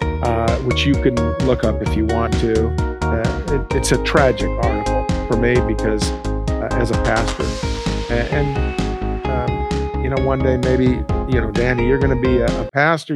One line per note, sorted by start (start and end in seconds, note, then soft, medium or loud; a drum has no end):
0.01 0.56 D#2 loud
0.01 0.14 A#3 loud
0.01 0.14 D#4 medium
0.01 0.14 F#4 medium
0.01 0.14 A#4 loud
0.01 0.47 A#4 loud
0.01 kick loud
0.01 closed hi-hat medium
0.25 0.37 A#3 medium
0.25 0.37 D#4 medium
0.25 0.37 F#4 medium
0.25 0.37 A#4 medium
0.25 closed hi-hat medium
0.48 0.60 A#3 medium
0.48 0.60 D#4 medium
0.48 0.60 F#4 medium
0.48 0.60 A#4 medium
0.48 0.54 C5 loud
0.48 kick loud
0.48 snare loud
0.48 closed hi-hat medium
0.71 0.95 D#2 loud
0.71 0.83 A#3 medium
0.71 0.83 D#4 medium
0.71 0.83 F#4 medium
0.71 0.83 A#4 medium
0.71 1.16 C#5 loud
0.71 closed hi-hat medium
0.94 1.06 A#3 medium
0.94 1.06 D#4 medium
0.94 1.06 F#4 medium
0.94 1.06 A#4 medium
0.94 kick loud
0.94 closed hi-hat medium
1.17 1.33 D#2 loud
1.17 1.29 A#3 loud
1.17 1.29 D#4 medium
1.17 1.29 F#4 medium
1.17 1.29 A#4 loud
1.17 1.82 C#5 loud
1.17 closed hi-hat medium
1.40 1.56 C#2 medium
1.40 1.52 A#3 medium
1.40 1.52 D#4 medium
1.40 1.52 F#4 medium
1.40 1.52 A#4 loud
1.40 kick loud
1.40 snare loud
1.40 closed hi-hat medium
1.63 1.79 C#2 medium
1.63 1.75 A#3 medium
1.63 1.75 D#4 medium
1.63 1.75 F#4 medium
1.63 1.75 G#4 medium
1.63 closed hi-hat medium
1.86 2.41 D#2 loud
1.86 1.98 A#3 medium
1.86 1.98 D#4 medium
1.86 1.98 F#4 medium
1.86 1.98 A#4 loud
1.86 1.92 A#4 loud
1.86 kick loud
1.86 closed hi-hat medium
2.09 2.21 A#3 medium
2.09 2.21 D#4 medium
2.09 2.21 F#4 medium
2.09 2.98 F#4 medium
2.09 2.21 A#4 medium
2.09 closed hi-hat medium
2.32 2.44 A#3 medium
2.32 2.44 D#4 medium
2.32 2.44 F#4 medium
2.32 2.44 A#4 medium
2.32 kick loud
2.32 snare loud
2.32 closed hi-hat medium
2.55 2.80 D#2 loud
2.55 2.67 A#3 medium
2.55 2.67 D#4 medium
2.55 2.67 F#4 medium
2.55 2.67 A#4 medium
2.55 closed hi-hat medium
2.78 2.91 A#3 medium
2.78 2.90 D#4 medium
2.78 2.90 F#4 medium
2.78 2.90 A#4 loud
2.78 kick loud
2.78 closed hi-hat medium
3.02 3.18 D#2 loud
3.02 3.14 A#3 loud
3.02 3.14 D#4 loud
3.02 3.14 F#4 loud
3.02 3.14 A#4 loud
3.02 closed hi-hat medium
3.25 3.41 C#2 loud
3.25 3.37 A#3 loud
3.25 3.37 D#4 loud
3.25 3.37 F#4 loud
3.25 3.37 A#4 loud
3.25 kick loud
3.25 snare loud
3.25 closed hi-hat medium
3.48 3.64 F#1 medium
3.48 3.60 A#3 medium
3.48 3.60 D#4 medium
3.48 3.60 F#4 medium
3.48 3.60 A#4 loud
3.48 closed hi-hat medium
3.71 4.26 G#1 loud
3.71 3.83 C4 medium
3.71 3.83 D#4 medium
3.71 3.83 G#4 medium
3.71 4.17 A#4 loud
3.71 3.83 C5 loud
3.71 kick loud
3.71 closed hi-hat medium
3.94 4.06 C4 medium
3.94 4.06 D#4 medium
3.94 4.06 G#4 medium
3.94 4.06 A#4 medium
3.94 closed hi-hat medium
4.17 4.29 C4 medium
4.17 4.29 D#4 medium
4.17 4.29 G#4 medium
4.17 4.29 C5 medium
4.17 4.63 C5 loud
4.17 kick loud
4.17 snare loud
4.17 closed hi-hat medium
4.40 4.64 G#1 medium
4.40 4.52 C4 medium
4.40 4.52 D#4 medium
4.40 4.52 G#4 medium
4.40 4.52 C5 medium
4.40 closed hi-hat medium
4.63 4.75 C4 medium
4.63 4.75 D#4 medium
4.63 4.75 G#4 medium
4.63 6.90 G#4 medium
4.63 4.75 C5 medium
4.63 kick loud
4.63 closed hi-hat medium
4.86 5.02 G#1 medium
4.86 4.98 C4 loud
4.86 4.98 D#4 medium
4.86 4.98 G#4 medium
4.86 4.98 C5 loud
4.86 closed hi-hat medium
5.09 5.25 F1 medium
5.09 5.21 C4 medium
5.09 5.21 D#4 medium
5.09 5.21 G#4 medium
5.09 5.21 C5 loud
5.09 kick loud
5.09 snare loud
5.09 closed hi-hat medium
5.32 5.49 F#1 medium
5.32 5.44 C4 medium
5.32 5.44 D#4 medium
5.32 5.44 G#4 medium
5.32 5.44 C5 loud
5.32 closed hi-hat medium
5.55 6.10 G#1 loud
5.55 5.67 C4 loud
5.55 5.67 D#4 loud
5.55 5.67 G#4 loud
5.55 5.67 C5 loud
5.55 kick loud
5.55 closed hi-hat medium
5.78 5.91 C4 medium
5.78 5.91 D#4 medium
5.78 5.91 G#4 medium
5.78 5.91 C5 loud
5.78 closed hi-hat medium
6.02 6.14 C4 medium
6.02 6.14 D#4 medium
6.02 6.14 G#4 medium
6.02 6.14 C5 loud
6.02 kick loud
6.02 snare loud
6.02 closed hi-hat medium
6.25 6.49 G#1 loud
6.25 6.37 C4 medium
6.25 6.37 D#4 medium
6.25 6.37 G#4 medium
6.25 6.37 C5 medium
6.25 closed hi-hat medium
6.48 6.60 C4 medium
6.48 6.60 D#4 medium
6.48 6.60 G#4 medium
6.48 6.60 D#5 loud
6.48 kick loud
6.48 closed hi-hat medium
6.71 6.87 G#1 loud
6.71 6.83 C4 loud
6.71 6.83 D#4 loud
6.71 6.83 G#4 loud
6.71 6.83 C5 loud
6.71 closed hi-hat medium
6.94 7.10 F#1 loud
6.94 7.06 C4 loud
6.94 7.06 D#4 loud
6.94 7.06 G#4 loud
6.94 7.06 C5 loud
6.94 kick loud
6.94 clap medium
6.94 closed hi-hat medium
7.05 clap medium
7.17 7.33 F#1 medium
7.17 7.29 C4 medium
7.17 7.29 D#4 medium
7.17 7.29 G#4 medium
7.17 7.29 C5 loud
7.17 clap medium
7.17 open hi-hat medium
7.29 clap medium
7.40 7.56 G#1 loud
7.40 7.52 G#3 medium
7.40 7.52 C4 medium
7.40 7.52 D#4 medium
7.40 7.52 G#4 loud
7.40 7.63 C5 medium
7.40 kick loud
7.40 crash medium
7.40 downlifter medium
7.63 7.79 G#1 loud
7.63 7.75 G#3 medium
7.63 7.75 C4 medium
7.63 7.75 D#4 medium
7.63 7.75 A#4 medium
7.63 8.32 A#4 medium
7.63 kick medium
7.86 8.02 G#1 loud
7.86 7.98 G#3 medium
7.86 7.98 C4 medium
7.86 7.98 D#4 medium
7.86 7.98 G#4 medium
7.86 snare loud
8.09 8.26 G#1 medium
8.09 8.21 G#3 medium
8.09 8.21 C4 medium
8.09 8.21 D#4 medium
8.09 8.21 G#4 medium
8.32 8.48 G#1 loud
8.32 8.44 G#3 medium
8.32 8.44 C4 medium
8.32 8.44 D#4 medium
8.32 8.44 G#4 medium
8.32 8.56 G#4 medium
8.32 kick medium
8.55 8.72 C2 medium
8.55 8.67 G#3 medium
8.55 8.67 C4 medium
8.55 8.67 D#4 medium
8.55 9.27 F#4 medium
8.55 8.67 G#4 loud
8.55 kick medium
8.79 8.95 G#1 loud
8.79 8.91 G#3 medium
8.79 8.91 C4 medium
8.79 8.91 D#4 medium
8.79 8.91 G#4 loud
8.79 snare loud
9.02 9.18 G#1 medium
9.02 9.14 G#3 medium
9.02 9.14 C4 medium
9.02 9.14 D#4 medium
9.02 9.14 G#4 medium
9.25 9.41 C#2 loud
9.25 9.37 G#3 medium
9.25 9.37 C#4 medium
9.25 9.37 D#4 medium
9.25 9.37 G#4 loud
9.25 9.47 G#4 medium
9.48 9.64 C#2 medium
9.48 9.60 G#3 medium
9.48 9.60 C#4 medium
9.48 9.60 D#4 medium
9.48 9.60 F#4 medium
9.48 10.17 G#4 medium
9.48 kick loud
9.71 9.87 C#2 loud
9.71 9.83 G#3 medium
9.71 9.83 C#4 medium
9.71 9.83 D#4 medium
9.71 9.83 G#4 medium
9.71 snare loud
9.94 10.10 C#2 medium
9.94 10.06 G#3 medium
9.94 10.06 C#4 medium
9.94 10.06 D#4 medium
9.94 10.06 G#4 medium
10.17 10.33 C#2 loud
10.17 10.29 G#3 medium
10.17 10.29 C#4 medium
10.17 10.29 D#4 medium
10.17 10.29 G#4 medium
10.17 10.82 C#5 medium
10.17 kick medium
10.40 10.56 D#2 medium
10.40 10.52 G#3 medium
10.40 10.52 C#4 medium
10.40 10.52 D#4 medium
10.40 10.52 G#4 loud
10.63 10.79 C#2 loud
10.63 10.75 G#3 medium
10.63 10.75 C#4 medium
10.63 10.75 D#4 medium
10.63 10.75 G#4 loud
10.63 snare loud
10.86 11.02 C#2 loud
10.86 10.98 G#3 medium
10.86 10.98 C#4 medium
10.86 10.98 D#4 medium
10.86 10.98 G#4 loud
10.86 kick loud
11.09 11.25 F1 loud
11.09 11.21 G#3 loud
11.09 11.21 C4 loud
11.09 11.21 F4 loud
11.09 11.21 G#4 loud
11.09 kick loud
11.32 11.48 F1 loud
11.32 11.44 G#3 medium
11.32 11.44 C4 medium
11.32 11.44 F4 medium
11.32 11.44 G#4 loud
11.32 kick loud
11.55 11.72 F1 loud
11.55 11.67 G#3 medium
11.55 11.67 C4 medium
11.55 11.67 F4 medium
11.55 11.67 G#4 medium
11.55 11.79 G#4 medium
11.55 snare loud
11.78 11.95 F1 medium
11.78 11.91 G#3 medium
11.78 11.91 C4 medium
11.78 11.91 F4 medium
11.78 11.91 G#4 medium
11.78 12.21 A#4 medium
12.01 12.18 F1 loud
12.01 12.14 G#3 medium
12.01 12.14 C4 medium
12.01 12.14 F4 medium
12.01 12.14 G#4 medium
12.01 kick medium
12.25 12.49 G#1 medium
12.25 12.37 G#3 loud
12.25 12.37 C4 medium
12.25 12.37 F4 medium
12.25 12.37 A#4 loud
12.25 12.69 C5 loud
12.25 kick medium
12.48 12.64 F1 loud
12.48 12.60 G#3 medium
12.48 12.60 C4 medium
12.48 12.60 F4 medium
12.48 12.60 G#4 loud
12.48 snare loud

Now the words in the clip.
uh, which you can look up if you want to, uh, it, it's a tragic article for me because uh, as a pastor, and, um, you know, one day maybe, you know, Danny, you're going to be a, a pastor,